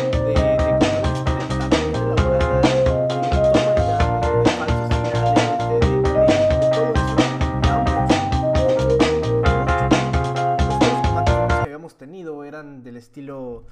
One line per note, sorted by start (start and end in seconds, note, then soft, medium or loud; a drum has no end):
0.00 0.33 C5 medium
0.12 0.32 A#1 medium
0.12 0.30 C4 medium
0.12 0.30 D#4 medium
0.12 0.30 G4 medium
0.12 0.30 D5 medium
0.12 kick medium
0.12 closed hi-hat medium
0.35 0.55 C2 medium
0.35 1.00 C3 medium
0.35 0.52 C4 medium
0.35 0.53 D#4 medium
0.35 0.53 G4 medium
0.35 0.53 D#5 loud
0.35 1.01 D#5 medium
0.35 kick loud
0.35 closed hi-hat medium
0.58 0.75 C4 medium
0.58 0.76 D#4 medium
0.58 0.76 G4 medium
0.58 0.76 D#5 loud
0.58 kick medium
0.58 closed hi-hat medium
0.70 0.80 C2 loud
0.81 1.01 G1 medium
0.81 0.98 C4 medium
0.81 0.98 D#4 medium
0.81 0.99 G4 medium
0.81 0.99 D#5 medium
0.81 snare loud
0.81 closed hi-hat medium
0.93 snare soft
1.03 1.43 C3 medium
1.03 1.21 C4 medium
1.03 1.20 D#4 medium
1.03 1.21 G4 medium
1.03 1.21 C5 medium
1.03 kick medium
1.03 closed hi-hat medium
1.15 closed hi-hat medium
1.26 1.44 C4 loud
1.26 1.44 D#4 medium
1.26 1.44 G4 medium
1.26 1.44 D#5 loud
1.26 kick medium
1.26 closed hi-hat medium
1.39 snare soft
1.49 1.69 C2 medium
1.49 1.67 C4 medium
1.49 1.67 D#4 medium
1.49 1.67 G4 medium
1.49 1.68 D#5 loud
1.49 closed hi-hat medium
1.60 closed hi-hat medium
1.71 1.92 D#2 loud
1.71 1.89 C4 medium
1.71 1.89 D#4 medium
1.71 1.89 G4 medium
1.71 1.89 D#5 medium
1.71 snare loud
1.71 closed hi-hat medium
1.75 2.16 A#4 medium
1.93 2.14 A#1 medium
1.93 2.11 C4 medium
1.93 2.12 D#4 medium
1.93 2.12 G4 medium
1.93 2.12 C5 medium
1.93 closed hi-hat medium
2.16 2.38 C2 loud
2.16 2.82 C3 medium
2.16 2.34 C4 medium
2.16 2.34 F4 medium
2.16 2.35 G#4 medium
2.16 2.35 F5 loud
2.16 kick loud
2.16 closed hi-hat loud
2.21 2.65 C5 medium
2.39 2.57 C4 medium
2.39 2.57 F4 medium
2.39 2.58 G#4 medium
2.39 2.58 F5 loud
2.39 kick medium
2.39 closed hi-hat medium
2.52 2.62 C2 loud
2.62 2.83 C2 medium
2.62 2.80 C4 medium
2.62 2.80 F4 medium
2.62 2.81 G#4 medium
2.62 2.88 C5 loud
2.62 2.81 F5 medium
2.62 snare loud
2.62 closed hi-hat medium
2.75 snare soft
2.86 3.25 C3 loud
2.86 3.03 C4 medium
2.86 3.03 F4 medium
2.86 3.03 G#4 medium
2.86 3.04 F5 medium
2.86 kick medium
2.86 closed hi-hat medium
3.09 3.26 C4 medium
3.09 3.26 F4 medium
3.09 3.26 G#4 medium
3.09 3.27 F5 medium
3.09 3.33 F5 loud
3.09 closed hi-hat medium
3.22 snare soft
3.30 3.56 C2 medium
3.30 3.48 C4 medium
3.30 3.48 F4 medium
3.30 3.49 G#4 medium
3.30 3.49 F5 medium
3.30 kick medium
3.30 closed hi-hat medium
3.35 3.45 D#5 loud
3.44 closed hi-hat medium
3.53 3.74 C3 medium
3.53 3.71 C4 medium
3.53 3.71 F4 medium
3.53 3.72 G#4 medium
3.53 3.72 F5 medium
3.53 snare medium
3.53 closed hi-hat medium
3.75 3.97 G#1 medium
3.75 3.94 C4 medium
3.75 3.94 F4 medium
3.75 3.94 G#4 medium
3.75 3.94 F5 medium
3.75 kick medium
3.75 open hi-hat medium
3.80 4.26 F5 loud
3.99 4.20 A#1 loud
3.99 4.64 A#2 medium
3.99 4.17 D4 medium
3.99 4.17 F4 medium
3.99 4.17 A#4 medium
3.99 4.17 F5 loud
3.99 kick loud
3.99 closed hi-hat medium
4.22 4.39 D4 medium
4.22 4.40 F4 medium
4.22 4.40 A#4 medium
4.22 4.45 A#4 medium
4.22 4.40 F5 loud
4.22 kick medium
4.22 closed hi-hat medium
4.34 4.44 A#1 medium
4.44 4.62 D4 medium
4.44 4.62 F4 medium
4.44 4.62 A#4 medium
4.44 4.63 F5 medium
4.44 snare loud
4.44 closed hi-hat medium
4.57 snare soft
4.67 5.07 A#2 medium
4.67 4.85 D4 medium
4.67 4.85 F4 medium
4.67 4.85 A#4 medium
4.67 4.85 F5 medium
4.67 kick loud
4.67 closed hi-hat medium
4.90 5.07 D4 medium
4.90 5.08 F4 medium
4.90 5.08 A#4 medium
4.90 5.23 D5 loud
4.90 5.08 F5 medium
4.90 kick medium
4.90 closed hi-hat medium
5.03 snare soft
5.12 5.33 A#1 medium
5.12 5.30 D4 medium
5.12 5.31 F4 medium
5.12 5.31 A#4 medium
5.12 5.31 F5 medium
5.12 closed hi-hat medium
5.23 5.37 F5 loud
5.23 closed hi-hat medium
5.35 5.47 A#2 medium
5.35 5.53 D4 medium
5.35 5.53 F4 medium
5.35 5.53 A#4 medium
5.35 5.53 F5 medium
5.35 snare loud
5.35 closed hi-hat medium
5.58 5.79 A#1 medium
5.58 5.76 D4 medium
5.58 5.76 F4 medium
5.58 5.76 A#4 medium
5.58 5.77 F5 medium
5.58 closed hi-hat medium
5.69 5.75 A#4 medium
5.80 6.02 C2 loud
5.80 6.46 C3 medium
5.80 5.98 C4 medium
5.80 5.99 D#4 medium
5.80 5.99 G4 medium
5.80 5.99 D#5 loud
5.80 kick loud
5.80 closed hi-hat medium
5.84 6.07 G4 medium
6.04 6.21 C4 medium
6.04 6.21 D#4 medium
6.04 6.22 G4 medium
6.04 6.22 D#5 loud
6.04 kick medium
6.04 closed hi-hat medium
6.08 6.14 D5 medium
6.15 6.26 C2 loud
6.15 6.78 D#5 loud
6.27 6.47 G1 medium
6.27 6.44 C4 medium
6.27 6.44 D#4 medium
6.27 6.45 G4 medium
6.27 6.45 D#5 medium
6.27 snare loud
6.27 closed hi-hat medium
6.40 snare soft
6.49 6.89 C3 medium
6.49 6.67 C4 medium
6.49 6.67 D#4 medium
6.49 6.67 G4 medium
6.49 6.68 D#5 medium
6.49 kick loud
6.49 closed hi-hat medium
6.62 closed hi-hat medium
6.71 6.89 C4 medium
6.71 6.89 D#4 medium
6.71 6.90 G4 medium
6.71 6.90 D#5 loud
6.71 closed hi-hat medium
6.94 7.15 C2 medium
6.94 7.12 C4 medium
6.94 7.12 D#4 medium
6.94 7.13 G4 medium
6.94 7.13 C5 loud
6.94 kick medium
6.94 closed hi-hat medium
7.07 closed hi-hat medium
7.16 7.47 C3 loud
7.16 7.34 C4 medium
7.16 7.35 D#4 medium
7.16 7.35 G4 loud
7.16 7.35 D#5 loud
7.16 snare loud
7.16 closed hi-hat medium
7.40 7.58 C4 medium
7.40 7.58 D#4 medium
7.40 7.58 G4 medium
7.40 7.58 D#5 medium
7.40 kick medium
7.40 closed hi-hat medium
7.53 7.63 C2 medium
7.62 7.83 C2 loud
7.62 8.28 C3 medium
7.62 7.80 C4 medium
7.62 7.80 D#4 medium
7.62 7.81 G4 medium
7.62 7.81 D#5 loud
7.62 7.96 F5 loud
7.62 kick loud
7.62 closed hi-hat medium
7.85 8.03 C4 loud
7.85 8.03 D#4 medium
7.85 8.03 G4 medium
7.85 8.04 D#5 loud
7.85 kick medium
7.85 closed hi-hat medium
7.96 8.08 C2 loud
7.96 8.10 G5 loud
8.08 8.30 G1 medium
8.08 8.26 C4 medium
8.08 8.26 D#4 medium
8.08 8.26 G4 medium
8.08 8.27 D#5 medium
8.08 8.38 G5 loud
8.08 snare loud
8.08 closed hi-hat medium
8.31 8.71 C3 medium
8.31 8.48 C4 medium
8.31 8.49 D#4 medium
8.31 8.49 G4 medium
8.31 8.49 D#5 medium
8.31 kick medium
8.31 closed hi-hat medium
8.42 8.49 D#5 medium
8.53 8.71 C4 medium
8.53 8.71 D#4 medium
8.53 8.72 G4 medium
8.53 8.72 D#5 medium
8.53 kick loud
8.53 closed hi-hat medium
8.57 8.84 C5 medium
8.67 snare soft
8.75 8.98 C2 medium
8.75 8.94 C4 medium
8.75 8.94 D#4 medium
8.75 8.94 G4 medium
8.75 8.94 A#4 medium
8.75 closed hi-hat medium
8.88 9.51 A#4 medium
8.88 closed hi-hat medium
8.99 9.20 D#2 medium
8.99 9.17 C4 medium
8.99 9.17 D#4 medium
8.99 9.17 G4 medium
8.99 9.17 D#5 medium
8.99 snare loud
8.99 closed hi-hat loud
9.21 9.43 A#1 medium
9.21 9.39 C4 medium
9.21 9.39 D#4 medium
9.21 9.40 G4 medium
9.21 9.40 D#5 medium
9.21 closed hi-hat medium
9.43 9.65 C2 loud
9.43 10.09 C3 medium
9.43 9.62 C4 loud
9.43 9.62 F4 loud
9.43 9.62 G#4 loud
9.43 9.62 F5 loud
9.43 kick loud
9.43 closed hi-hat medium
9.67 9.85 C4 loud
9.67 9.85 F4 loud
9.67 9.85 G#4 loud
9.67 9.85 F5 loud
9.67 kick medium
9.67 closed hi-hat medium
9.80 9.90 C2 loud
9.91 10.11 C2 medium
9.91 10.08 C4 medium
9.91 10.08 F4 medium
9.91 10.08 G#4 medium
9.91 10.08 F5 loud
9.91 snare loud
9.91 closed hi-hat medium
10.13 10.53 C3 loud
10.13 10.30 C4 medium
10.13 10.31 F4 medium
10.13 10.31 G#4 medium
10.13 10.31 F5 medium
10.13 kick loud
10.13 closed hi-hat medium
10.24 closed hi-hat medium
10.35 10.53 C4 medium
10.35 10.53 F4 medium
10.35 10.53 G#4 medium
10.35 10.53 F5 medium
10.35 10.69 F5 loud
10.35 closed hi-hat medium
10.58 10.84 C2 medium
10.58 10.76 C4 medium
10.58 10.76 F4 medium
10.58 10.76 G#4 medium
10.58 10.76 F5 medium
10.58 kick medium
10.58 closed hi-hat medium
10.70 10.83 G#5 loud
10.70 closed hi-hat medium
10.80 11.02 C3 medium
10.80 10.98 C4 medium
10.80 10.98 F4 medium
10.80 10.99 G#4 medium
10.80 10.99 F5 medium
10.80 snare loud
10.80 closed hi-hat medium
11.03 11.24 G#1 medium
11.03 11.21 C4 medium
11.03 11.21 F4 medium
11.03 11.21 G#4 medium
11.03 11.21 F5 medium
11.03 kick loud
11.03 closed hi-hat medium
11.14 11.29 F5 loud
11.26 11.46 A#1 loud
11.26 11.65 A#2 medium
11.26 11.44 D4 loud
11.26 11.44 F4 medium
11.26 11.44 A#4 medium
11.26 11.60 D5 medium
11.26 11.45 F5 loud
11.26 kick loud
11.26 closed hi-hat medium
11.48 11.65 D4 medium
11.48 11.65 F4 medium
11.48 11.65 A#4 medium
11.48 11.65 F5 loud
11.48 kick medium
11.48 closed hi-hat medium
11.60 11.65 A#1 loud
11.60 11.65 F5 medium